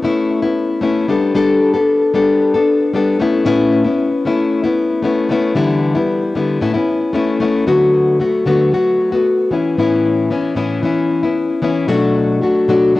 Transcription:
0.03 A3 B3 C#4 E4
0.43 B3 C#4 E4
0.81 A3 B3 C#4 E4
1.08 G3 B3 D4 A4
1.35 G3 B3 D4 A4
1.74 B3 D4 A4
2.14 G3 B3 D4 A4
2.54 B3 D4 A4
2.93 G3 B3 D4 A4
3.19 A3 B3 C#4 E4
3.45 A2 A3 B3 C#4 E4
3.85 B3 C#4 E4
4.25 A3 B3 C#4 E4
4.64 B3 C#4 E4
5.02 A3 B3 C#4 E4
5.29 A3 B3 C#4 E4
5.55 D3 E3 G3 B3 E4
5.95 G3 B3 E4
6.35 D3 G3 B3 E4
6.61 A2 A3 B3 C#4 E4
6.74 B3 C#4 E4
7.13 A3 B3 C#4 E4
7.40 A3 B3 C#4 E4
7.67 D3 F#3 A3 B3 F#4
8.19 F#3 A3 B3 F#4
8.46 D3 F#3 A3 B3 F#4
8.72 F#3 A3 B3 F#4
9.12 A3 B3 F#4
9.51 E3 B3 C#4 E4
9.77 A2 E3 B3 C#4 E4
10.30 E3 B3 C#4 E4
10.55 A2 E3 B3 C#4 E4
10.83 E3 B3 C#4 E4
11.23 B3 C#4 E4
11.62 E3 B3 C#4 E4
11.88 B2 F#3 A3 D4 F#4
12.41 F#3 A3 D4 F#4
12.68 B2 F#3 A3 D4 F#4
12.95 F#3 A3

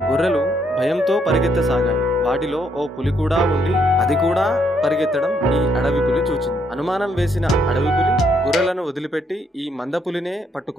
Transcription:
Already playing: F#1 F#3 E4 G#4 A4 B4 E5
0.27 C#5
0.62 D#5
0.97 C#5
1.28 B1 B2 F#3 D#4 G#4 B4
1.32 A4 C#5
3.04 G1
3.35 F#1 F#3 E4 G#4 A4
3.40 B4
3.73 F#5
4.08 E5
4.42 C#5
4.77 D#5
5.11 C#5
5.41 B2 F#3 D#4 G#4 B4
5.45 B1 A4 C#5
7.17 G1
7.49 F#1 F#3 E4 G#4 A4, kick, closed hi-hat
7.54 B4
7.85 F#5
8.19 E5, kick, closed hi-hat
8.53 C#5, finger snap, closed hi-hat

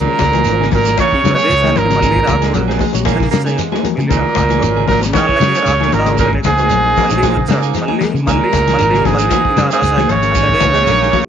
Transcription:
Already playing: A#2 D#3 G#3 C#4 D#4 F#4 A#4
0.19 C#2, kick, snare, closed hi-hat, high conga, shekere
0.33 E3 A#3 D#4 G#4, closed hi-hat, high conga, shekere
0.44 G#1 G#3 C#4 F#4 A#4, closed hi-hat, shekere
0.60 C#3 A#3 D#4 G#4, snare
0.71 G#1 A#2 A#4, kick, open hi-hat, high conga, low conga, shekere
0.85 snare, closed hi-hat, shekere
0.97 C#3 E3 A#3 D#4 G#4 C#5, kick, closed hi-hat, high conga, shekere
1.12 kick
1.24 C#3 F#3 G#3 C#4 F#4 A#4, snare, closed hi-hat, shekere
1.35 C#3 G#4 C#5, closed hi-hat, shekere
1.39 A#3, muted clean electric guitar stroke, snare
1.50 C#2, closed hi-hat, shekere
1.63 E3 A#3 D#4 G#4, snare, high conga
1.76 G#1 A#2 A#4, closed hi-hat, low conga, shekere
1.90 C#3 G#3 C#4 F#4 A#4, snare, closed hi-hat, shekere
2.02 E3 A#3 D#4 G#4, kick, closed hi-hat, shekere
2.16 kick
2.27 C#2 E3 G#3, kick, closed hi-hat, high conga, shekere
2.42 A#3 D#4 G#4, snare, closed hi-hat, shekere
2.53 A#1 F#3 G#3 C#4 F#4 A#4, closed hi-hat, shekere
2.68 A#3 D#4 G#4, snare
2.79 G#3, kick, open hi-hat, high conga, low conga, shekere
2.93 A#1 E3 G#3 C#4 F#4 C#5, closed hi-hat, shekere
3.05 E3 A#3 D#4 G#4, kick, closed hi-hat, high conga, shekere
3.20 C#3, kick, snare
3.31 C#3 G#3 A#3 C#4 F#4 A#4, snare, closed hi-hat, shekere
3.46 A#3 D#4 G#4, snare, shekere
3.58 E3 G#3, closed hi-hat, shekere
3.72 A#3 D#4 G#4, snare, high conga
3.83 E3 G#3 C#4 F#4 A#4, muted fingered electric bass stroke, closed hi-hat, low conga, shekere
3.97 C#3, high conga, shekere
4.09 C#2 A#2 D#3 E3 G#3 A#3 C#4 D#4 F#4 G#4 A#4, kick, closed hi-hat, shekere
4.35 C#2, kick, closed hi-hat, high conga, shekere
4.49 E3 A#3 D#4 G#4, closed hi-hat, high conga, shekere
4.61 G#1 G#3 C#4 F#4 C#5, closed hi-hat, shekere
4.76 C#3 D#4 G#4, muted clean electric guitar stroke
4.88 G#1 A#2 A#4, kick, snare, open hi-hat, high conga, low conga, shekere
5.03 snare, closed hi-hat, shekere
5.13 C#3 E3 A#3 D#4 G#4 C#5, kick, snare, closed hi-hat, high conga, shekere
5.29 kick
5.38 C#3 F#3 G#3 C#4 F#4 A#4, snare, closed hi-hat, shekere
5.55 A#3 D#4 G#4, closed hi-hat, shekere
5.66 C#2, snare, closed hi-hat, shekere
5.80 E3 A#3 D#4 G#4, snare, high conga
5.92 G#1 A#2 A#4, closed hi-hat, low conga, shekere
6.05 C#3 G#3 C#4 F#4 G#4, closed hi-hat, high conga, shekere
6.18 A#2 E3 A#3 D#4 G#4 A#4, kick, closed hi-hat, shekere
6.33 kick
6.44 C#2 G#2 E3 G#4, kick, snare, closed hi-hat, high conga, shekere
6.57 A#3 D#4 G#4, closed hi-hat, high conga, shekere
6.70 A#1 F#3 G#3 C#4 F#4 A#4, closed hi-hat, shekere
6.86 A#3 D#4
6.96 A#3, kick, open hi-hat, high conga, low conga, shekere
7.10 A#1 E3 G#3 C#4 F#4 C#5, closed hi-hat, shekere
7.23 E3 G#3 A#3 D#4 G#4, kick, snare, closed hi-hat, high conga, shekere
7.37 C#3, kick
7.48 C#3 G#3 A#3 C#4 F#4 G#4, snare, closed hi-hat, shekere
7.62 A#3 D#4 G#4, shekere
7.74 E3 G#3, snare, closed hi-hat, shekere
7.88 A#3 D#4 G#4, high conga
8.00 E3 G#3 C#4 F#4 A#4, muted fingered electric bass stroke, snare, closed hi-hat, low conga, shekere
8.14 C#3, shekere
8.27 C#2 A#2 D#3 G#3 A#3 C#4 D#4 F#4 G#4 A#4, muted clean electric guitar stroke, kick, closed hi-hat, shekere
8.53 C#2, kick, snare, closed hi-hat, high conga, shekere
8.67 E3 A#3 D#4 G#4, snare, closed hi-hat, shekere
8.78 G#1 G#3 C#4 F#4 A#4, closed hi-hat, shekere
8.93 C#3 A#3 D#4 G#4, snare
9.05 G#1 G#2 G#4, kick, snare, open hi-hat, high conga, low conga, shekere
9.18 closed hi-hat, shekere
9.31 E3 A#3 D#4 G#4, kick, closed hi-hat, high conga, shekere
9.45 kick
9.56 C#3 F#3 G#3 C#4 F#4 A#4, snare, closed hi-hat, shekere
9.71 G#2 A#3 D#4 G#4, closed hi-hat, shekere
9.82 C#2, snare, closed hi-hat, shekere
9.97 E3 A#3 D#4 G#4, snare, high conga
10.08 G#1 C#3 C#5, closed hi-hat, low conga, shekere
10.22 G#3 C#4 F#4 A#4, muted clean electric guitar stroke, closed hi-hat, shekere
10.35 E3 A#3 D#4 G#4, kick, closed hi-hat, shekere
10.49 kick
10.60 C#2 E3, kick, closed hi-hat, high conga, shekere
10.74 G#3 A#3 D#4 G#4, closed hi-hat, high conga, shekere
10.85 A#1 F#3 G#3 A#3 C#4 F#4 G#4, closed hi-hat, shekere
11.02 A#3 D#4 G#4, snare
11.13 kick, open hi-hat, high conga, low conga, shekere

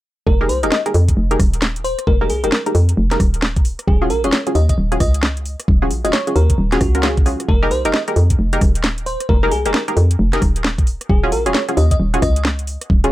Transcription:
0.26 F1 A#4, kick
0.41 D#4 G4 G#4 A#4
0.49 C2 C5, open hi-hat
0.63 F1 D#4 G4 G#4 A#4 D#5, closed hi-hat
0.72 D#5, snare
0.86 D#4 G4 G#4 A#4, closed hi-hat
0.94 F2, open hi-hat
1.08 kick, closed hi-hat
1.17 F1
1.31 D#4 G4 G#4 A#4, closed hi-hat
1.40 D#1, kick, cross-stick, open hi-hat
1.54 closed hi-hat
1.62 snare
1.76 closed hi-hat
1.84 C5, open hi-hat
1.99 cross-stick, closed hi-hat
2.07 F1 A#4, kick
2.21 D#4 G4 G#4 A#4
2.30 C2 G#4, open hi-hat
2.44 F1 D#4 G4 G#4 A#4, closed hi-hat
2.52 A#4, snare
2.66 D#4 G4 G#4 A#4, closed hi-hat
2.75 F2, open hi-hat
2.89 closed hi-hat
2.97 F1
3.11 D#4 G4 G#4 A#4, snare, closed hi-hat
3.20 D#1, kick, cross-stick, open hi-hat
3.34 closed hi-hat
3.42 snare
3.56 kick, closed hi-hat
3.65 open hi-hat
3.79 cross-stick, closed hi-hat
3.87 D#1 G#4, kick
4.02 C#4 F4 F#4 G#4
4.10 A#1 A#4, open hi-hat
4.24 D#1 C#4 F4 F#4 G#4 C#5, closed hi-hat
4.33 C#5, snare
4.47 C#4 F4 F#4 G#4, closed hi-hat
4.55 D#2 D#5, open hi-hat
4.69 D#5, kick, closed hi-hat
4.78 D#1
4.92 C#4 F4 F#4 G#4, closed hi-hat
5.00 C#2 D#5, kick, cross-stick, open hi-hat
5.14 closed hi-hat
5.23 snare
5.37 closed hi-hat
5.46 open hi-hat
5.60 cross-stick, closed hi-hat
5.68 D#1, kick
5.82 C#4 F4 F#4 G#4
5.91 A#1, open hi-hat
6.04 D#1 C#4 F4 F#4 G#4 D#5, closed hi-hat
6.13 C#5, snare
6.27 C#4 F4 F#4 G#4, closed hi-hat
6.36 D#2 A#4, open hi-hat
6.50 kick, closed hi-hat
6.58 D#1
6.72 C#4 F4 F#4 G#4, snare, closed hi-hat
6.81 C#2, kick, cross-stick, open hi-hat
6.95 C#4 F4 F#4 A#4, closed hi-hat
7.03 C#4 F4 F#4 G#4, snare
7.17 kick, closed hi-hat
7.26 C#4 F4 F#4 G#4, open hi-hat
7.40 cross-stick, closed hi-hat
7.48 F1 A#4, kick
7.62 D#4 G4 G#4 A#4
7.71 C2 C5, open hi-hat
7.85 F1 D#4 G4 G#4 A#4 D#5, closed hi-hat
7.94 D#5, snare
8.08 D#4 G4 G#4 A#4, closed hi-hat
8.16 F2, open hi-hat
8.30 kick, closed hi-hat
8.39 F1
8.53 D#4 G4 G#4 A#4, closed hi-hat
8.61 D#1, kick, cross-stick, open hi-hat
8.75 closed hi-hat
8.84 snare
8.98 closed hi-hat
9.06 C5, open hi-hat
9.20 cross-stick, closed hi-hat
9.29 F1 A#4, kick
9.43 D#4 G4 G#4 A#4
9.51 C2 G#4, open hi-hat
9.66 F1 D#4 G4 G#4 A#4, closed hi-hat
9.74 A#4, snare
9.88 D#4 G4 G#4 A#4, closed hi-hat
9.97 F2, open hi-hat
10.11 closed hi-hat
10.19 F1
10.33 D#4 G4 G#4 A#4, snare, closed hi-hat
10.42 D#1, kick, cross-stick, open hi-hat
10.56 closed hi-hat
10.64 snare
10.78 kick, closed hi-hat
10.87 open hi-hat
11.01 cross-stick, closed hi-hat
11.09 D#1 G#4, kick
11.23 C#4 F4 F#4 G#4
11.32 A#1 A#4, open hi-hat
11.46 D#1 C#4 F4 F#4 G#4 C#5, closed hi-hat
11.55 C#5, snare
11.69 C#4 F4 F#4 G#4, closed hi-hat
11.77 D#2 D#5, open hi-hat
11.91 D#5, kick, closed hi-hat
12.00 D#1
12.14 C#4 F4 F#4 G#4, closed hi-hat
12.22 C#2 D#5, kick, cross-stick, open hi-hat
12.36 closed hi-hat
12.45 snare
12.59 closed hi-hat
12.67 open hi-hat
12.81 cross-stick, closed hi-hat
12.90 D#1, kick
13.04 C#4 F4 F#4 G#4, closed hi-hat

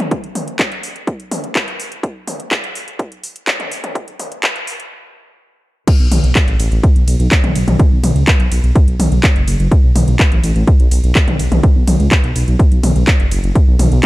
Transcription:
0.11 kick, closed hi-hat
0.24 closed hi-hat
0.35 open hi-hat, mid tom
0.48 closed hi-hat
0.59 kick, clap, closed hi-hat
0.72 closed hi-hat
0.83 open hi-hat
0.96 closed hi-hat
1.07 kick, closed hi-hat
1.20 closed hi-hat
1.31 open hi-hat, mid tom
1.44 closed hi-hat
1.55 kick, clap, closed hi-hat
1.68 closed hi-hat
1.80 open hi-hat
1.92 closed hi-hat
2.03 kick, closed hi-hat
2.27 open hi-hat, mid tom
2.40 closed hi-hat
2.51 kick, clap, closed hi-hat
2.64 closed hi-hat
2.75 open hi-hat
2.88 closed hi-hat
2.99 kick, closed hi-hat
3.12 closed hi-hat
3.24 open hi-hat
3.36 closed hi-hat
3.47 kick, clap, closed hi-hat
3.60 closed hi-hat, mid tom
3.72 open hi-hat
3.84 closed hi-hat, mid tom
3.95 kick, closed hi-hat
4.08 closed hi-hat
4.19 open hi-hat, mid tom
4.32 closed hi-hat
4.43 kick, clap, closed hi-hat
4.56 closed hi-hat
4.67 open hi-hat
4.80 closed hi-hat
5.87 kick, closed hi-hat, crash
6.00 B1
6.11 B1, open hi-hat, mid tom, ride
6.24 B1, closed hi-hat
6.35 kick, clap, closed hi-hat
6.48 A1, closed hi-hat
6.59 A1, open hi-hat, ride
6.72 A1, closed hi-hat
6.83 kick, closed hi-hat
6.96 B1, closed hi-hat
7.07 B1, open hi-hat, ride
7.20 B1, closed hi-hat
7.31 kick, clap, closed hi-hat
7.44 B1, closed hi-hat, mid tom
7.55 B1, open hi-hat, ride
7.68 B1, closed hi-hat, mid tom
7.79 kick, closed hi-hat
7.92 B1
8.03 B1, open hi-hat, mid tom, ride
8.15 C#2, closed hi-hat
8.28 kick, clap, closed hi-hat
8.40 B1, closed hi-hat
8.51 B1, open hi-hat, ride
8.63 B1, closed hi-hat
8.76 kick, closed hi-hat
8.88 B1, closed hi-hat
9.00 B1, open hi-hat, mid tom, ride
9.12 B1, closed hi-hat
9.23 kick, clap, closed hi-hat
9.36 F#1, closed hi-hat
9.47 F#1, open hi-hat, ride
9.60 F#1, closed hi-hat
9.71 kick, closed hi-hat
9.84 B1
9.95 B1, open hi-hat, mid tom, ride
10.08 B1, closed hi-hat
10.19 kick, clap, closed hi-hat
10.32 A1, closed hi-hat
10.43 A1, open hi-hat, ride
10.56 A1, closed hi-hat
10.67 kick, closed hi-hat
10.80 B1, closed hi-hat
10.91 B1, open hi-hat, ride
11.04 B1, closed hi-hat
11.15 kick, clap, closed hi-hat
11.28 B1, closed hi-hat, mid tom
11.39 B1, open hi-hat, ride
11.52 B1, closed hi-hat, mid tom
11.63 kick, closed hi-hat
11.76 B1
11.87 B1, open hi-hat, mid tom, ride
12.00 C#2, closed hi-hat
12.11 kick, clap, closed hi-hat
12.24 B1, closed hi-hat
12.36 B1, open hi-hat, ride
12.48 B1, closed hi-hat
12.59 kick, closed hi-hat
12.72 B1, closed hi-hat
12.83 B1, open hi-hat, mid tom, ride
12.96 B1, closed hi-hat
13.07 kick, clap, closed hi-hat
13.20 F#1, closed hi-hat
13.31 F#1, open hi-hat, ride
13.44 F#1, closed hi-hat
13.55 kick, closed hi-hat
13.68 B1
13.79 B1, open hi-hat, mid tom, ride
13.92 B1, closed hi-hat

